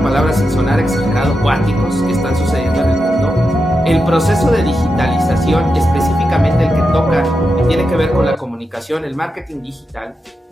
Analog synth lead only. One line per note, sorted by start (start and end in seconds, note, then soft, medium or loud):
2.47 3.55 E5 loud
3.53 3.90 F#5 loud
3.89 4.96 G#5 loud
4.94 5.31 F#5 loud
5.30 6.37 G#5 loud
6.36 6.71 E5 loud
6.71 7.08 D#5 loud
7.07 7.77 B4 medium
8.13 8.35 C#5 loud